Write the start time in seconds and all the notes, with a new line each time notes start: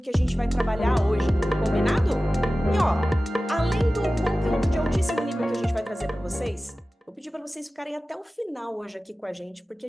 0.14 F1 F3 F5, kick
0.25 F4, closed hi-hat
0.38 C5
0.51 closed hi-hat
0.60 cross-stick
0.79 C2 G#3 F4
0.87 G4
0.97 G5, kick, closed hi-hat
1.20 cross-stick
1.29 G#1, kick
1.43 cross-stick, closed hi-hat
1.52 cross-stick
1.66 closed hi-hat
1.73 G#3 F4
1.77 G4
1.88 closed hi-hat
1.97 G#1 G#3, kick
2.11 closed hi-hat
2.34 D#1, closed hi-hat
2.38 D#4
2.43 cross-stick
2.65 D#2 G#3 G4 C5
2.80 A#4, kick, closed hi-hat
3.03 cross-stick
3.12 kick, cross-stick
3.26 closed hi-hat
3.35 cross-stick
3.49 closed hi-hat
3.58 A#1
3.72 cross-stick, closed hi-hat
3.81 A#2, kick
3.95 closed hi-hat
4.04 D#5
4.17 G#1 A#3, closed hi-hat
4.22 F5
4.26 cross-stick
4.45 F1 A#3 F4
4.53 C#5
4.63 F4 C#5, kick, closed hi-hat
4.86 cross-stick
4.95 kick
5.09 F5, cross-stick, closed hi-hat
5.18 cross-stick
5.32 closed hi-hat
5.39 A#3 F4 C#5
5.54 closed hi-hat
5.64 G3 F5, kick
5.77 closed hi-hat
5.86 cross-stick
5.99 G1 C#4 F5, closed hi-hat
6.09 cross-stick
6.31 C#2 G3 F4 A#4 C#5
6.45 A#4 G5, kick, closed hi-hat
6.69 cross-stick
6.78 kick, cross-stick
6.92 closed hi-hat
7.01 cross-stick
7.15 closed hi-hat
7.22 G3 F4 A#4 C#5
7.38 cross-stick, closed hi-hat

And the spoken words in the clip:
que a gente vai trabalhar hoje. Combinado? E ó, além do conteúdo de altíssimo nível que a gente vai trazer para vocês, Vou pedir para vocês ficarem até o final hoje aqui com a gente, porque a